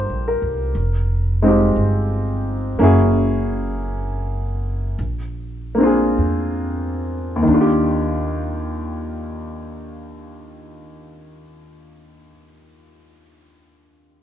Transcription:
0, 0, Header, 1, 3, 480
1, 0, Start_track
1, 0, Key_signature, -3, "major"
1, 0, Tempo, 1010101
1, 1321, Tempo, 1063830
1, 1322, Time_signature, 4, 2, 24, 8
1, 1801, Tempo, 1127820
1, 2281, Tempo, 1204819
1, 2761, Tempo, 1293103
1, 3241, Tempo, 1324503
1, 5690, End_track
2, 0, Start_track
2, 0, Title_t, "Grand piano"
2, 0, Program_c, 0, 0
2, 0, Control_c, 0, 64, 127
2, 0, Note_on_c, 0, 55, 39
2, 0, Note_on_c, 0, 58, 38
2, 0, Note_on_c, 0, 62, 37
2, 0, Note_on_c, 0, 65, 39
2, 0, Note_on_c, 0, 67, 44
2, 0, Note_on_c, 0, 72, 42
2, 132, Note_on_c, 0, 70, 38
2, 263, Note_off_c, 0, 72, 0
2, 345, Note_off_c, 0, 55, 0
2, 352, Note_off_c, 0, 58, 0
2, 357, Note_off_c, 0, 62, 0
2, 360, Control_c, 0, 64, 0
2, 364, Note_off_c, 0, 65, 0
2, 370, Note_off_c, 0, 67, 0
2, 433, Control_c, 0, 64, 127
2, 460, Note_off_c, 0, 70, 0
2, 676, Note_on_c, 0, 56, 42
2, 683, Note_on_c, 0, 60, 41
2, 688, Note_on_c, 0, 63, 38
2, 697, Note_on_c, 0, 65, 40
2, 702, Note_on_c, 0, 67, 48
2, 1321, Note_off_c, 0, 56, 0
2, 1324, Note_off_c, 0, 60, 0
2, 1325, Note_on_c, 0, 58, 50
2, 1326, Note_off_c, 0, 63, 0
2, 1329, Control_c, 0, 64, 0
2, 1330, Note_on_c, 0, 61, 44
2, 1331, Note_off_c, 0, 65, 0
2, 1333, Note_off_c, 0, 67, 0
2, 1338, Note_on_c, 0, 64, 47
2, 1342, Note_on_c, 0, 66, 47
2, 1347, Note_on_c, 0, 68, 60
2, 1397, Control_c, 0, 64, 127
2, 2283, Note_off_c, 0, 58, 0
2, 2285, Note_off_c, 0, 61, 0
2, 2286, Control_c, 0, 64, 0
2, 2288, Note_off_c, 0, 64, 0
2, 2291, Note_off_c, 0, 66, 0
2, 2293, Note_off_c, 0, 68, 0
2, 2359, Control_c, 0, 64, 127
2, 2590, Note_on_c, 0, 58, 47
2, 2603, Note_on_c, 0, 60, 39
2, 2613, Note_on_c, 0, 62, 41
2, 2623, Note_on_c, 0, 65, 41
2, 2634, Note_on_c, 0, 68, 48
2, 3200, Note_on_c, 0, 39, 53
2, 3225, Note_on_c, 0, 51, 50
2, 3233, Note_off_c, 0, 58, 0
2, 3239, Note_off_c, 0, 60, 0
2, 3241, Note_off_c, 0, 62, 0
2, 3245, Control_c, 0, 64, 0
2, 3246, Note_on_c, 0, 62, 44
2, 3249, Note_off_c, 0, 65, 0
2, 3254, Note_off_c, 0, 68, 0
2, 3268, Note_on_c, 0, 65, 44
2, 3292, Note_on_c, 0, 67, 52
2, 3304, Control_c, 0, 64, 127
2, 4952, Note_off_c, 0, 39, 0
2, 4976, Note_off_c, 0, 51, 0
2, 4997, Note_off_c, 0, 62, 0
2, 5018, Note_off_c, 0, 65, 0
2, 5043, Note_off_c, 0, 67, 0
2, 5690, End_track
3, 0, Start_track
3, 0, Title_t, "Upright bass"
3, 0, Program_c, 1, 32
3, 45, Note_on_c, 1, 34, 49
3, 188, Note_off_c, 1, 34, 0
3, 200, Note_on_c, 1, 36, 57
3, 344, Note_off_c, 1, 36, 0
3, 356, Note_on_c, 1, 29, 68
3, 814, Note_off_c, 1, 29, 0
3, 836, Note_on_c, 1, 31, 62
3, 1305, Note_off_c, 1, 31, 0
3, 1328, Note_on_c, 1, 30, 74
3, 2268, Note_off_c, 1, 30, 0
3, 2287, Note_on_c, 1, 34, 73
3, 2748, Note_off_c, 1, 34, 0
3, 2762, Note_on_c, 1, 40, 60
3, 3226, Note_off_c, 1, 40, 0
3, 3243, Note_on_c, 1, 39, 65
3, 4979, Note_off_c, 1, 39, 0
3, 5690, End_track
0, 0, End_of_file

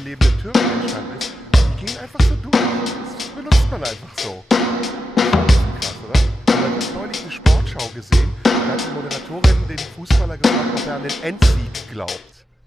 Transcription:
0, 0, Header, 1, 2, 480
1, 0, Start_track
1, 0, Tempo, 659341
1, 1117, Time_signature, 6, 3, 24, 8
1, 8972, End_track
2, 0, Start_track
2, 0, Title_t, "Drums"
2, 154, Note_on_c, 9, 36, 75
2, 157, Note_on_c, 9, 42, 75
2, 227, Note_off_c, 9, 36, 0
2, 229, Note_off_c, 9, 42, 0
2, 394, Note_on_c, 9, 42, 76
2, 399, Note_on_c, 9, 38, 105
2, 467, Note_off_c, 9, 42, 0
2, 472, Note_off_c, 9, 38, 0
2, 639, Note_on_c, 9, 42, 59
2, 712, Note_off_c, 9, 42, 0
2, 879, Note_on_c, 9, 42, 63
2, 952, Note_off_c, 9, 42, 0
2, 1119, Note_on_c, 9, 36, 115
2, 1123, Note_on_c, 9, 42, 97
2, 1191, Note_off_c, 9, 36, 0
2, 1195, Note_off_c, 9, 42, 0
2, 1362, Note_on_c, 9, 42, 62
2, 1435, Note_off_c, 9, 42, 0
2, 1599, Note_on_c, 9, 36, 77
2, 1603, Note_on_c, 9, 42, 65
2, 1672, Note_off_c, 9, 36, 0
2, 1676, Note_off_c, 9, 42, 0
2, 1839, Note_on_c, 9, 42, 72
2, 1844, Note_on_c, 9, 38, 105
2, 1912, Note_off_c, 9, 42, 0
2, 1917, Note_off_c, 9, 38, 0
2, 2082, Note_on_c, 9, 42, 62
2, 2154, Note_off_c, 9, 42, 0
2, 2326, Note_on_c, 9, 42, 62
2, 2398, Note_off_c, 9, 42, 0
2, 2560, Note_on_c, 9, 36, 97
2, 2560, Note_on_c, 9, 42, 94
2, 2632, Note_off_c, 9, 42, 0
2, 2633, Note_off_c, 9, 36, 0
2, 2801, Note_on_c, 9, 42, 61
2, 2874, Note_off_c, 9, 42, 0
2, 3040, Note_on_c, 9, 42, 71
2, 3113, Note_off_c, 9, 42, 0
2, 3279, Note_on_c, 9, 42, 83
2, 3284, Note_on_c, 9, 38, 102
2, 3352, Note_off_c, 9, 42, 0
2, 3357, Note_off_c, 9, 38, 0
2, 3516, Note_on_c, 9, 42, 63
2, 3589, Note_off_c, 9, 42, 0
2, 3762, Note_on_c, 9, 38, 63
2, 3835, Note_off_c, 9, 38, 0
2, 3879, Note_on_c, 9, 43, 86
2, 3952, Note_off_c, 9, 43, 0
2, 3995, Note_on_c, 9, 42, 98
2, 3996, Note_on_c, 9, 36, 117
2, 4068, Note_off_c, 9, 36, 0
2, 4068, Note_off_c, 9, 42, 0
2, 4235, Note_on_c, 9, 42, 69
2, 4308, Note_off_c, 9, 42, 0
2, 4474, Note_on_c, 9, 36, 74
2, 4475, Note_on_c, 9, 42, 77
2, 4547, Note_off_c, 9, 36, 0
2, 4548, Note_off_c, 9, 42, 0
2, 4712, Note_on_c, 9, 42, 91
2, 4717, Note_on_c, 9, 38, 106
2, 4784, Note_off_c, 9, 42, 0
2, 4789, Note_off_c, 9, 38, 0
2, 4954, Note_on_c, 9, 42, 66
2, 5027, Note_off_c, 9, 42, 0
2, 5193, Note_on_c, 9, 42, 67
2, 5266, Note_off_c, 9, 42, 0
2, 5429, Note_on_c, 9, 42, 88
2, 5433, Note_on_c, 9, 36, 114
2, 5502, Note_off_c, 9, 42, 0
2, 5506, Note_off_c, 9, 36, 0
2, 5672, Note_on_c, 9, 42, 59
2, 5744, Note_off_c, 9, 42, 0
2, 5913, Note_on_c, 9, 42, 67
2, 5914, Note_on_c, 9, 36, 74
2, 5986, Note_off_c, 9, 42, 0
2, 5987, Note_off_c, 9, 36, 0
2, 6149, Note_on_c, 9, 42, 80
2, 6154, Note_on_c, 9, 38, 115
2, 6222, Note_off_c, 9, 42, 0
2, 6227, Note_off_c, 9, 38, 0
2, 6394, Note_on_c, 9, 42, 69
2, 6467, Note_off_c, 9, 42, 0
2, 6629, Note_on_c, 9, 42, 70
2, 6702, Note_off_c, 9, 42, 0
2, 6870, Note_on_c, 9, 42, 99
2, 6874, Note_on_c, 9, 36, 122
2, 6943, Note_off_c, 9, 42, 0
2, 6947, Note_off_c, 9, 36, 0
2, 7116, Note_on_c, 9, 42, 70
2, 7188, Note_off_c, 9, 42, 0
2, 7354, Note_on_c, 9, 42, 71
2, 7357, Note_on_c, 9, 36, 70
2, 7427, Note_off_c, 9, 42, 0
2, 7429, Note_off_c, 9, 36, 0
2, 7597, Note_on_c, 9, 42, 100
2, 7602, Note_on_c, 9, 38, 108
2, 7670, Note_off_c, 9, 42, 0
2, 7675, Note_off_c, 9, 38, 0
2, 7837, Note_on_c, 9, 42, 70
2, 7910, Note_off_c, 9, 42, 0
2, 8074, Note_on_c, 9, 42, 76
2, 8147, Note_off_c, 9, 42, 0
2, 8315, Note_on_c, 9, 36, 114
2, 8315, Note_on_c, 9, 42, 106
2, 8387, Note_off_c, 9, 36, 0
2, 8388, Note_off_c, 9, 42, 0
2, 8551, Note_on_c, 9, 42, 64
2, 8623, Note_off_c, 9, 42, 0
2, 8794, Note_on_c, 9, 42, 64
2, 8866, Note_off_c, 9, 42, 0
2, 8972, End_track
0, 0, End_of_file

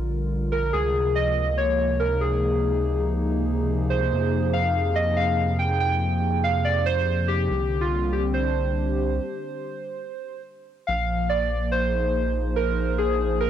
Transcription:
0, 0, Header, 1, 4, 480
1, 0, Start_track
1, 0, Tempo, 422535
1, 845, Time_signature, 4, 2, 24, 8
1, 15334, End_track
2, 0, Start_track
2, 0, Title_t, "Synth keys"
2, 0, Program_c, 0, 88
2, 589, Note_on_c, 0, 70, 87
2, 829, Note_on_c, 0, 68, 95
2, 845, Note_off_c, 0, 70, 0
2, 1311, Note_on_c, 0, 75, 103
2, 1332, Note_off_c, 0, 68, 0
2, 1790, Note_on_c, 0, 73, 97
2, 1813, Note_off_c, 0, 75, 0
2, 2268, Note_on_c, 0, 70, 89
2, 2292, Note_off_c, 0, 73, 0
2, 2509, Note_on_c, 0, 68, 75
2, 2524, Note_off_c, 0, 70, 0
2, 3432, Note_off_c, 0, 68, 0
2, 4430, Note_on_c, 0, 72, 90
2, 5150, Note_on_c, 0, 77, 97
2, 5179, Note_off_c, 0, 72, 0
2, 5629, Note_on_c, 0, 75, 98
2, 5652, Note_off_c, 0, 77, 0
2, 5868, Note_on_c, 0, 77, 100
2, 5885, Note_off_c, 0, 75, 0
2, 6323, Note_off_c, 0, 77, 0
2, 6349, Note_on_c, 0, 79, 96
2, 6577, Note_off_c, 0, 79, 0
2, 6591, Note_on_c, 0, 79, 104
2, 7312, Note_on_c, 0, 77, 94
2, 7340, Note_off_c, 0, 79, 0
2, 7550, Note_on_c, 0, 74, 98
2, 7566, Note_off_c, 0, 77, 0
2, 7791, Note_on_c, 0, 72, 97
2, 7805, Note_off_c, 0, 74, 0
2, 8270, Note_on_c, 0, 67, 89
2, 8293, Note_off_c, 0, 72, 0
2, 8873, Note_on_c, 0, 65, 88
2, 8896, Note_off_c, 0, 67, 0
2, 9213, Note_off_c, 0, 65, 0
2, 9230, Note_on_c, 0, 67, 83
2, 9342, Note_off_c, 0, 67, 0
2, 9471, Note_on_c, 0, 72, 87
2, 11833, Note_off_c, 0, 72, 0
2, 12348, Note_on_c, 0, 77, 90
2, 12830, Note_on_c, 0, 74, 88
2, 12851, Note_off_c, 0, 77, 0
2, 13283, Note_off_c, 0, 74, 0
2, 13310, Note_on_c, 0, 72, 88
2, 13992, Note_off_c, 0, 72, 0
2, 14269, Note_on_c, 0, 70, 91
2, 14749, Note_on_c, 0, 68, 88
2, 14772, Note_off_c, 0, 70, 0
2, 15227, Note_on_c, 0, 70, 94
2, 15252, Note_off_c, 0, 68, 0
2, 15334, Note_off_c, 0, 70, 0
2, 15334, End_track
3, 0, Start_track
3, 0, Title_t, "Analog synth pad"
3, 0, Program_c, 1, 89
3, 0, Note_on_c, 1, 50, 78
3, 0, Note_on_c, 1, 55, 63
3, 0, Note_on_c, 1, 65, 74
3, 0, Note_on_c, 1, 70, 80
3, 844, Note_on_c, 1, 48, 82
3, 845, Note_off_c, 1, 55, 0
3, 846, Note_off_c, 1, 50, 0
3, 1115, Note_on_c, 1, 53, 75
3, 1377, Note_on_c, 1, 58, 68
3, 1423, Note_off_c, 1, 70, 0
3, 1836, Note_off_c, 1, 65, 0
3, 2081, Note_on_c, 1, 63, 74
3, 2570, Note_on_c, 1, 68, 76
3, 8523, Note_off_c, 1, 63, 0
3, 8524, Note_off_c, 1, 53, 0
3, 8524, Note_off_c, 1, 68, 0
3, 8525, Note_off_c, 1, 48, 0
3, 8527, Note_on_c, 1, 50, 82
3, 8816, Note_on_c, 1, 55, 71
3, 8966, Note_on_c, 1, 60, 89
3, 9320, Note_on_c, 1, 62, 84
3, 9691, Note_off_c, 1, 58, 0
3, 9854, Note_on_c, 1, 67, 63
3, 10446, Note_off_c, 1, 50, 0
3, 10446, Note_off_c, 1, 60, 0
3, 10447, Note_off_c, 1, 55, 0
3, 10447, Note_off_c, 1, 62, 0
3, 10447, Note_off_c, 1, 67, 0
3, 12367, Note_on_c, 1, 53, 88
3, 12730, Note_on_c, 1, 58, 84
3, 13257, Note_on_c, 1, 63, 80
3, 13289, Note_on_c, 1, 68, 67
3, 13653, Note_on_c, 1, 72, 88
3, 15334, Note_off_c, 1, 53, 0
3, 15334, Note_off_c, 1, 58, 0
3, 15334, Note_off_c, 1, 63, 0
3, 15334, Note_off_c, 1, 68, 0
3, 15334, Note_off_c, 1, 72, 0
3, 15334, End_track
4, 0, Start_track
4, 0, Title_t, "Analog synth bass"
4, 0, Program_c, 2, 38
4, 0, Note_on_c, 2, 34, 87
4, 821, Note_off_c, 2, 34, 0
4, 846, Note_on_c, 2, 37, 88
4, 4662, Note_off_c, 2, 37, 0
4, 4685, Note_on_c, 2, 41, 86
4, 8501, Note_off_c, 2, 41, 0
4, 8526, Note_on_c, 2, 36, 85
4, 10446, Note_off_c, 2, 36, 0
4, 12367, Note_on_c, 2, 34, 88
4, 15334, Note_off_c, 2, 34, 0
4, 15334, End_track
0, 0, End_of_file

